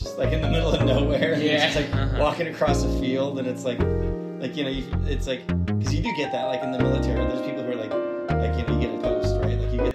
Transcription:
0.00 0.38 G#2 medium
0.00 0.38 F#3 medium
0.00 0.39 B3 medium
0.00 0.39 C#4 medium
0.00 0.40 A#4 medium
0.06 0.23 C#5 medium
0.24 0.40 A#1 medium
0.24 0.42 D#5 medium
0.43 0.75 G#1 medium
0.43 0.61 F5 medium
0.62 0.97 C#5 medium
0.79 1.12 A#1 loud
0.79 2.63 A#2 medium
0.79 2.63 F3 medium
0.79 2.64 C#4 medium
0.79 2.64 D#4 medium
0.79 2.64 G#4 medium
0.79 2.65 C5 medium
1.74 1.81 G#1 soft
1.93 2.25 G#1 loud
2.67 2.99 A#1 medium
2.67 3.80 A#2 medium
2.67 3.77 F3 medium
2.67 3.80 C#4 medium
2.67 3.78 D#4 medium
2.67 3.80 G#4 medium
2.67 3.81 C5 medium
3.78 4.12 F1 loud
3.78 6.38 F3 medium
3.78 6.38 D#4 medium
3.78 6.39 G4 medium
3.78 6.39 G#4 medium
3.78 6.40 A#4 medium
4.74 4.81 F1 soft
4.93 5.25 F1 medium
5.49 5.65 F2 loud
5.68 5.83 G#2 loud
5.86 6.02 G#1 loud
6.05 6.23 A#5 medium
6.24 6.42 G5 medium
6.43 6.60 D#5 medium
6.61 6.97 F5 medium
6.79 7.28 C2 loud
6.79 8.66 A#3 medium
6.79 9.38 C4 medium
6.79 7.15 D4 medium
6.79 7.17 D#4 medium
6.79 7.92 F4 medium
6.79 7.14 A#4 loud
7.16 7.89 D#4 medium
7.16 7.88 C5 loud
7.91 8.28 F4 medium
7.91 8.30 D5 loud
8.28 8.62 D#2 loud
8.28 9.01 A#4 medium
8.28 9.06 F5 loud
8.68 8.84 D2 loud
8.68 9.01 A#3 medium
8.68 9.01 D4 soft
8.68 9.01 D#4 soft
8.68 9.02 F4 medium
9.03 9.12 G1 soft
9.03 9.76 F#4 medium
9.03 9.81 D#5 loud
9.24 9.40 G1 medium
9.43 9.91 G#1 loud
9.79 9.91 B3 medium
9.79 9.91 C#4 medium
9.79 9.91 D#4 medium
9.79 9.91 F#4 medium
9.79 9.91 A#4 medium
9.79 9.91 B4 medium

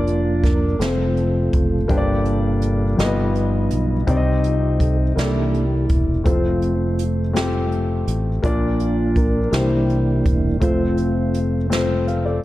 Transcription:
0.00 0.76 F1 medium
0.00 0.76 F3 soft
0.00 0.65 A#3 medium
0.00 0.76 A#3 soft
0.00 0.65 D4 medium
0.00 0.77 D4 soft
0.00 0.66 F4 medium
0.00 0.66 D5 medium
0.07 0.45 F4 medium
0.07 closed hi-hat soft
0.44 0.81 A#4 medium
0.44 kick medium
0.44 snare soft
0.44 closed hi-hat medium
0.79 1.49 F1 medium
0.79 3.31 C3 soft
0.79 1.85 F3 soft
0.79 1.74 A3 medium
0.79 1.85 A3 soft
0.79 1.75 C4 soft
0.79 1.85 C4 medium
0.79 3.31 F4 medium
0.79 1.75 F4 soft
0.79 3.31 A4 soft
0.79 1.76 C5 medium
0.79 snare medium
0.79 closed hi-hat medium
1.17 closed hi-hat soft
1.53 1.87 F#1 medium
1.53 kick medium
1.53 closed hi-hat medium
1.88 2.95 G1 medium
1.88 2.95 G2 medium
1.88 2.94 G3 soft
1.88 2.83 A#3 medium
1.88 2.95 A#3 soft
1.88 2.84 D4 medium
1.88 2.95 D4 soft
1.88 2.84 G4 medium
1.88 1.97 C5 medium
1.88 kick medium
1.88 closed hi-hat medium
1.98 2.88 D5 medium
2.25 closed hi-hat soft
2.62 closed hi-hat medium
2.97 3.67 G1 medium
2.97 4.04 G2 medium
2.97 4.03 F3 soft
2.97 3.04 A#3 medium
2.97 4.04 B3 soft
2.97 4.04 D#4 medium
2.97 3.93 F4 medium
2.97 3.93 G4 medium
2.97 3.94 D#5 medium
2.97 snare medium
2.97 closed hi-hat medium
3.03 3.95 B3 medium
3.35 closed hi-hat soft
3.71 4.05 B1 medium
3.71 closed hi-hat medium
4.07 5.13 C2 medium
4.07 5.13 C3 medium
4.07 5.13 G3 soft
4.07 5.02 C4 medium
4.07 5.13 C4 soft
4.07 5.02 D#4 medium
4.07 5.13 D#4 soft
4.07 5.03 G4 medium
4.07 4.16 D5 medium
4.07 kick medium
4.07 closed hi-hat medium
4.17 5.07 D#5 medium
4.44 4.79 F4 medium
4.44 closed hi-hat soft
4.80 4.97 A4 medium
4.80 kick medium
4.80 closed hi-hat medium
5.16 5.86 C2 medium
5.16 6.22 C3 soft
5.16 5.65 E3 soft
5.16 6.11 A#3 medium
5.16 5.65 A#3 soft
5.16 5.65 D4 medium
5.16 6.11 E4 medium
5.16 6.22 E4 soft
5.16 5.86 G4 medium
5.16 5.65 A4 soft
5.16 6.12 A4 soft
5.16 6.12 D5 medium
5.16 snare medium
5.16 closed hi-hat medium
5.54 closed hi-hat soft
5.89 6.23 E1 medium
5.89 kick medium
5.89 closed hi-hat medium
6.24 8.03 F1 medium
6.24 6.74 F3 soft
6.24 7.19 A3 medium
6.24 7.31 A3 medium
6.24 7.20 C4 medium
6.24 6.75 C4 medium
6.24 7.20 F4 medium
6.24 7.04 F4 medium
6.24 7.21 C5 medium
6.24 kick medium
6.24 closed hi-hat medium
6.62 closed hi-hat soft
6.99 closed hi-hat medium
7.33 7.67 F3 soft
7.33 8.28 A3 medium
7.33 7.67 A3 soft
7.33 8.29 C4 medium
7.33 7.67 C4 soft
7.33 8.29 F4 medium
7.33 8.30 G4 medium
7.33 snare medium
7.33 closed hi-hat medium
7.72 closed hi-hat soft
8.07 8.41 A1 medium
8.07 closed hi-hat medium
8.43 9.49 A#1 medium
8.43 9.49 A#2 medium
8.43 9.48 F3 soft
8.43 9.37 A#3 medium
8.43 9.49 A#3 soft
8.43 9.38 D4 medium
8.43 9.49 D4 medium
8.43 9.38 F4 medium
8.43 9.39 D5 medium
8.43 kick medium
8.43 closed hi-hat medium
8.80 9.18 F4 medium
8.80 closed hi-hat soft
9.16 9.54 A#4 medium
9.16 kick medium
9.16 closed hi-hat medium
9.51 10.21 C2 medium
9.51 10.58 C3 medium
9.51 10.57 E3 medium
9.51 10.46 A#3 medium
9.51 10.58 A#3 medium
9.51 10.58 D4 medium
9.51 10.58 E4 medium
9.51 10.47 E4 medium
9.51 10.21 G4 medium
9.51 10.47 G4 medium
9.51 10.48 C5 medium
9.51 snare medium
9.51 closed hi-hat medium
9.90 closed hi-hat soft
10.26 10.59 E1 medium
10.26 kick medium
10.26 closed hi-hat medium
10.60 12.39 F1 medium
10.60 11.10 F3 soft
10.60 11.55 A3 medium
10.60 11.67 A3 medium
10.60 11.56 C4 medium
10.60 11.67 C4 medium
10.60 11.39 F4 loud
10.60 11.56 F4 medium
10.60 11.57 C5 medium
10.60 kick medium
10.60 closed hi-hat medium
10.97 closed hi-hat soft
11.34 closed hi-hat medium
11.70 12.44 A3 medium
11.70 12.44 C4 medium
11.70 12.07 F4 medium
11.70 12.06 C5 medium
11.70 snare medium
11.70 closed hi-hat medium
12.07 12.25 C5 soft
12.07 12.24 F5 medium
12.07 closed hi-hat soft
12.26 12.43 A4 soft
12.26 12.42 D5 medium

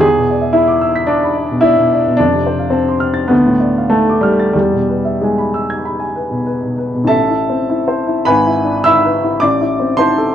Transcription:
0.00 2.14 E2 medium
0.00 0.55 G#4 loud
0.17 0.38 B2 soft
0.31 0.51 D5 medium
0.41 0.63 E5 medium
0.53 1.08 E4 medium
0.53 0.77 B5 soft
0.68 0.90 D6 medium
0.81 1.04 E6 medium
0.96 1.18 B6 medium
1.07 1.63 D4 loud
1.07 1.31 D6 medium
1.23 1.45 B5 medium
1.37 1.60 D5 medium
1.51 1.73 B2 soft
1.61 1.91 E4 loud
1.61 1.86 D5 medium
1.77 2.00 B2 soft
1.93 2.15 D5 medium
2.07 2.21 B2 soft
2.17 3.28 F2 medium
2.17 2.73 D4 loud
2.33 2.55 C3 soft
2.46 2.69 C5 medium
2.59 2.82 F5 soft
2.70 3.29 C4 medium
2.70 2.96 A5 soft
2.89 3.11 C6 medium
3.00 3.25 F6 medium
3.14 3.30 A6 medium
3.28 4.52 D2 medium
3.28 3.90 B3 medium
3.46 3.70 A2 soft
3.60 3.85 D5 medium
3.78 4.02 F5 soft
3.90 4.22 A3 medium
3.90 4.17 A5 medium
4.09 4.34 D6 medium
4.21 4.52 G3 medium
4.21 4.49 F6 medium
4.39 4.56 A6 soft
4.53 7.07 E2 medium
4.53 5.21 G3 medium
4.73 5.00 B2 soft
4.89 5.16 B4 soft
5.05 5.32 E5 soft
5.21 6.49 G#3 medium
5.21 5.49 G#5 soft
5.38 5.64 B5 soft
5.54 5.80 E6 medium
5.70 5.96 G#6 medium
5.85 6.11 B5 medium
6.00 6.26 G#5 soft
6.16 6.42 B4 soft
6.31 6.57 B2 soft
6.46 6.73 B4 soft
6.63 6.89 B2 soft
6.78 7.04 B4 soft
6.95 7.10 B2 soft
7.04 8.20 A1 medium
7.04 8.25 A5 medium
7.08 8.22 A4 medium
7.08 8.22 E5 medium
7.29 7.61 E4 medium
7.49 7.80 C4 medium
7.70 8.00 E4 medium
7.88 8.19 C5 medium
8.07 8.27 E4 medium
8.25 9.37 G#1 medium
8.25 8.80 B4 medium
8.25 8.80 G#5 medium
8.25 8.84 B5 loud
8.47 8.77 E4 medium
8.64 8.95 D4 medium
8.84 9.15 E4 medium
8.84 9.37 E5 medium
8.84 9.37 B5 medium
8.84 9.40 E6 loud
9.05 9.34 B4 medium
9.24 9.41 E4 medium
9.40 10.35 A1 medium
9.40 9.94 D5 medium
9.40 9.98 D6 loud
9.61 9.91 E4 medium
9.80 10.10 C4 medium
9.97 10.29 E4 medium
9.97 10.35 C5 medium
9.97 10.35 A5 medium
9.97 10.35 C6 loud
10.18 10.35 A4 medium

